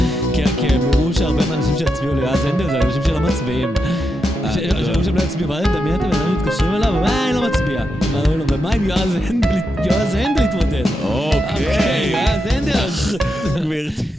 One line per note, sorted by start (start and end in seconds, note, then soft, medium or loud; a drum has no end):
0.00 1.83 D#3 medium
0.00 1.84 F#3 medium
0.00 0.38 B3 medium
0.00 1.84 B3 medium
0.00 0.38 D#4 medium
0.00 0.38 F#4 medium
0.00 1.83 F#4 loud
0.00 0.38 B4 loud
0.00 1.35 D#5 medium
0.22 0.31 B1 loud
0.22 closed hi-hat medium
0.34 0.43 B1 loud
0.34 closed hi-hat medium
0.45 0.55 B1 loud
0.45 snare loud
0.57 0.67 B2 loud
0.57 0.65 B3 medium
0.57 0.65 D#4 medium
0.57 0.65 F#4 medium
0.57 0.65 B4 loud
0.69 0.78 B1 loud
0.69 1.01 B3 medium
0.69 1.01 D#4 medium
0.69 1.01 F#4 medium
0.69 1.01 B4 loud
0.69 kick medium
0.69 closed hi-hat medium
0.81 closed hi-hat medium
0.93 1.02 B1 loud
0.93 kick loud
0.93 closed hi-hat medium
1.16 1.26 B1 loud
1.16 1.40 B3 medium
1.16 1.40 D#4 medium
1.16 1.40 F#4 medium
1.16 1.40 B4 loud
1.16 kick loud
1.16 closed hi-hat medium
1.29 1.38 B1 medium
1.29 closed hi-hat medium
1.40 1.49 B1 loud
1.40 snare loud
1.52 1.76 B3 medium
1.52 1.76 D#4 medium
1.52 1.76 F#4 medium
1.52 1.76 B4 loud
1.64 1.73 B1 medium
1.64 open hi-hat medium
1.75 closed hi-hat medium
1.86 1.96 C#2 loud
1.86 5.62 C#3 medium
1.86 5.62 E3 medium
1.86 7.50 G#3 medium
1.86 5.62 E4 medium
1.86 2.23 C#5 loud
1.86 kick loud
2.11 2.20 C#2 loud
2.21 2.32 C#2 loud
2.21 2.26 B4 medium
2.33 2.44 C#2 loud
2.33 2.67 C#5 medium
2.33 snare loud
2.47 2.56 C#3 loud
2.58 2.67 C#2 loud
2.68 2.81 E5 loud
2.80 2.91 C#2 loud
2.80 3.14 C#5 loud
2.80 kick medium
3.05 3.14 C#2 loud
3.05 kick medium
3.16 3.26 C#2 loud
3.16 3.29 A4 medium
3.28 3.38 C#2 loud
3.28 3.65 B4 medium
3.28 snare loud
3.53 3.62 C#2 loud
3.63 3.68 C#5 medium
3.75 3.85 C#2 loud
3.75 5.13 C#5 medium
3.75 kick loud
4.00 4.09 C#2 loud
4.12 4.21 C#2 loud
4.23 4.33 C#2 medium
4.23 snare loud
4.35 4.45 C#3 loud
4.47 4.56 C#2 loud
4.71 4.80 C#2 loud
4.71 kick medium
4.94 5.03 C#2 loud
4.94 kick loud
5.06 5.15 C#2 loud
5.18 5.27 C#2 loud
5.18 snare loud
5.42 5.51 C#2 loud
5.64 5.74 G#1 loud
5.64 9.40 C3 medium
5.64 9.40 D#3 medium
5.64 9.40 D#4 medium
5.64 6.01 G#4 loud
5.64 kick loud
5.89 5.98 G#1 loud
6.00 6.10 G#1 loud
6.00 6.05 F#4 medium
6.12 6.22 G#1 loud
6.12 6.49 G#4 medium
6.12 snare loud
6.24 6.34 G#2 loud
6.36 6.45 G#1 loud
6.47 6.52 C5 loud
6.59 6.69 G#1 loud
6.59 6.96 G#4 medium
6.59 kick medium
6.83 6.92 G#1 loud
6.83 kick medium
6.94 7.04 G#1 loud
6.94 7.07 F#4 medium
7.06 7.16 G#1 loud
7.06 7.43 G#4 medium
7.06 snare loud
7.31 7.40 G#1 loud
7.41 7.51 C5 medium
7.53 7.63 G#1 loud
7.53 9.41 F#3 medium
7.53 8.91 C5 loud
7.53 kick loud
7.78 7.87 G#1 loud
7.90 7.99 G#1 loud
8.01 8.11 G#1 loud
8.01 snare medium
8.13 8.23 G#2 medium
8.25 8.34 G#1 loud
8.25 kick medium
8.49 8.58 G#1 loud
8.49 kick medium
8.72 8.81 G#1 loud
8.72 kick medium
8.84 8.93 G#1 loud
8.96 9.05 G#1 loud
8.96 snare loud
9.20 9.29 G#1 loud
9.42 9.52 C#2 loud
9.42 13.17 C#3 medium
9.42 13.17 E3 medium
9.42 13.17 G#3 medium
9.42 13.17 E4 medium
9.42 9.79 E5 medium
9.42 kick loud
9.67 9.76 C#2 loud
9.77 9.88 C#2 loud
9.77 9.82 D#5 medium
9.89 10.00 C#2 loud
9.89 10.26 E5 medium
9.89 snare loud
10.02 10.11 C#3 loud
10.14 10.23 C#2 loud
10.25 10.30 G#5 medium
10.36 10.47 C#2 loud
10.36 10.70 E5 medium
10.36 kick medium
10.61 10.70 C#2 loud
10.61 kick loud
10.73 10.82 C#2 loud
10.85 10.94 C#2 loud
10.85 snare loud
11.09 11.18 C#2 loud
11.31 11.41 C#2 loud
11.31 11.68 E5 medium
11.31 kick loud
11.31 closed hi-hat medium
11.56 11.65 C#2 loud
11.56 closed hi-hat medium
11.66 11.77 C#2 loud
11.66 11.79 D#5 medium
11.66 closed hi-hat medium
11.78 11.89 C#2 loud
11.78 12.15 E5 medium
11.78 snare loud
11.78 closed hi-hat medium
11.91 12.00 C#3 loud
12.03 12.12 C#2 loud
12.03 closed hi-hat medium
12.14 12.27 G#5 loud
12.14 closed hi-hat soft
12.26 12.36 C#2 loud
12.26 12.59 E5 medium
12.26 kick medium
12.26 closed hi-hat medium
12.50 12.59 C#2 loud
12.50 kick loud
12.50 closed hi-hat medium
12.62 12.71 C#2 loud
12.62 closed hi-hat medium
12.74 12.83 C#2 loud
12.74 snare loud
12.74 closed hi-hat medium
12.98 13.07 C#2 loud
12.98 closed hi-hat medium
13.10 closed hi-hat medium
13.20 13.30 B1 loud
13.20 13.58 D#3 medium
13.20 13.58 F#3 medium
13.20 13.58 B3 medium
13.20 13.58 F#4 medium
13.20 13.57 C#5 loud
13.20 kick loud
13.20 closed hi-hat medium
13.45 13.54 B1 loud
13.45 closed hi-hat medium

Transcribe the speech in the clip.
כי כי הם הראו שהרבה מהאנשים שיצביעו ליועז הנדל זה אנשים שלא מצביעים. אה, ש- גדול. שאמרו שהם לא יצביעו, ואז אני מדמיין את הבן אדם שמתקשרים אליו, ואומר, אה, אני לא מצביע. ואומרים לו, ומה אם יועז הנדל- יתמודד? אוקיי. אוקיי, יועז הנדל, אז... גברתי,